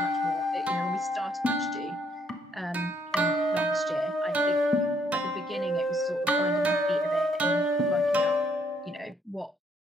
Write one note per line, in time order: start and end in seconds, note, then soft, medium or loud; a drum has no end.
0.00 0.21 C4 medium
0.00 1.46 D4 medium
0.00 2.26 G5 loud
0.66 3.26 C4 medium
1.44 2.80 D4 medium
1.44 taiko high medium
2.30 taiko rim soft
2.30 taiko high soft
2.74 3.23 D#4 medium
3.13 3.62 D4 medium
3.13 4.35 D#5 medium
3.13 taiko rim medium
3.56 4.41 D#4 medium
4.33 6.26 D4 medium
4.33 5.12 D5 medium
4.73 taiko high medium
5.12 7.72 C4 medium
5.50 6.24 C5 medium
6.27 6.71 D4 medium
6.27 7.03 D5 medium
6.27 taiko rim medium
6.65 7.46 D#4 medium
7.02 7.33 D#5 loud
7.33 7.44 D#5 medium
7.40 9.12 D4 medium
7.40 8.89 D5 loud
7.79 taiko high medium
8.14 9.12 C4 medium